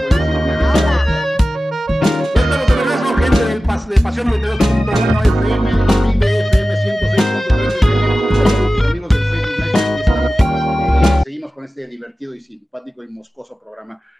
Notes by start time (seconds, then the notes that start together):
Already playing: C5
0.10 D#2 A#3 C#4 F4 G4 D#5, kick, closed hi-hat
0.61 C#2
0.74 D#3 G3 C#4 F4, snare, closed hi-hat
0.96 C#5
1.08 D#3 A#4
1.24 C#5
1.39 D#3 A#4, kick, closed hi-hat
1.56 C#5
1.71 A#4
1.88 D#3 C#5
2.02 D#3 G3 C#4 F4 A#4, snare, closed hi-hat
2.21 C#5, snare
2.35 D#2 A#3 C#4 F4 A#4 D#5, kick
2.67 D#3 A#3 C#4 F4 G4, kick, closed hi-hat
3.17 D#2
3.32 D#3 G3 C#4 F4, kick, snare, closed hi-hat
3.64 D#2
3.82 muted upright bass stroke
3.96 D#2, kick, closed hi-hat
4.27 C#2 A#5
4.45 G5
4.59 C2 D#3 G3 C#4 F4 D#5, snare, closed hi-hat
4.91 A#1 A#3 C#4 F4 G4, snare
5.10 floor tom
5.25 G#1 A#3 C4 D#4 F#4, kick, closed hi-hat
5.73 F#1
5.89 G#3 C4 F#4 A#4, snare, closed hi-hat
6.20 G#2 D#5
6.52 G#2, kick, closed hi-hat
7.02 G#2
7.18 G#3 C4 F#4 A#4 C5, snare, closed hi-hat
7.49 G#1 A#3 C4 D#4 F#4, kick
7.69 snare
7.82 G#1 A#3 B3 D#4 F#4 G#4, kick, closed hi-hat
8.30 G#1, snare
8.45 G#3 D#4 F#4 B4, snare, closed hi-hat
8.78 G#1 A#4
8.95 muted upright bass stroke
9.10 G#1 B4, kick, closed hi-hat
9.44 B4
9.58 G#1
9.74 G#3 D#4 F#4 B4 D#5, snare, closed hi-hat
10.07 C#2 A#3 B3 D#4 F4, kick
10.39 D#2 G3 A#3 C#4 F4 G5, kick, closed hi-hat
10.88 C#2
11.02 D#3 G3 C#4 F4, snare, closed hi-hat